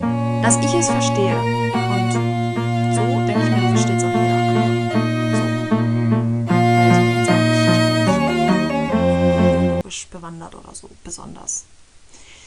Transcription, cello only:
\new Staff \with { instrumentName = "Cello" } { \clef bass \time 4/4 \key bes \minor \tempo 4 = 75 bes,4 bes,4 bes,4 bes,4 | bes,4 bes,4 bes,4 bes,4 | bes,4 bes,4 ees,4 f,4 | }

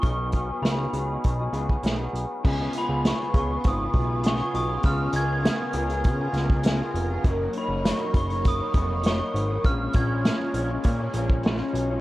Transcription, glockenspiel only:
\new Staff \with { instrumentName = "Glockenspiel" } { \time 4/4 \key cis \mixolydian \tempo 4 = 100 cis'''4 b''2~ b''8 r8 | r8 b''8 cis'''8 cis'''8 dis'''4 cis'''8 dis'''8 | eis'''8 gis'''2. r8 | r8 b''8 cis'''8 cis'''8 dis'''4 cis'''4 |
eis'''8 gis'''2. r8 | }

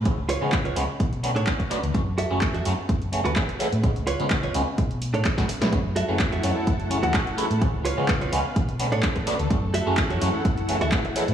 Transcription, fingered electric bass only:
\new Staff \with { instrumentName = "Fingered electric bass" } { \clef bass \time 4/4 \key fis \minor \tempo 4 = 127 cis,8 r16 cis8 cis,16 cis,16 r16 b,8. a,16 r8. d,16 | fis,8 r16 fis,,8 fis,16 fis,16 r16 fis,,8. e,16 r8. a,16 | cis,8 r16 cis8 cis,16 cis,16 r16 b,8. a,16 r16 gis,16 r16 b,16 | fis,8 r16 fis,,8 fis,16 fis,16 r16 fis,,8. e,16 r8. a,16 |
cis,8 r16 cis8 cis,16 cis,16 r16 b,8. a,16 r8. d,16 | fis,8 r16 fis,,8 fis,16 fis,16 r16 fis,,8. e,16 r8. a,16 | }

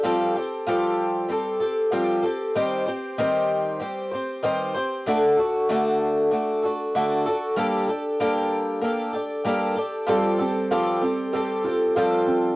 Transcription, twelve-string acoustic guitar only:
\new Staff \with { instrumentName = "Twelve-string acoustic guitar" } { \time 4/4 \key f \mixolydian \tempo 4 = 96 <f g c' g' a'>8 <c' g' a'>8 <f g c' g' a'>4 <g c' g' a'>8 <c' g' a'>8 <f g c' g' a'>8 <c' g' a'>8 | <ees g c' g' c''>8 <c' g' c''>8 <ees g c' g' c''>4 <g c' g' c''>8 <c' g' c''>8 <ees g c' g' c''>8 <c' g' c''>8 | <d a d' fis' a'>8 <d' fis' a'>8 <d a d' fis' a'>4 <a d' fis' a'>8 <d' fis' a'>8 <d a d' fis' a'>8 <d' fis' a'>8 | <g bes d' g' a'>8 <d' g' a'>8 <g bes d' g' a'>4 <bes d' g' a'>8 <d' g' a'>8 <g bes d' g' a'>8 <d' g' a'>8 |
<f g c' g' a'>8 <c' g' a'>8 <f g c' g' a'>8 <c' g' a'>8 <g c' g' a'>8 <c' g' a'>8 <f g c' g' a'>4 | }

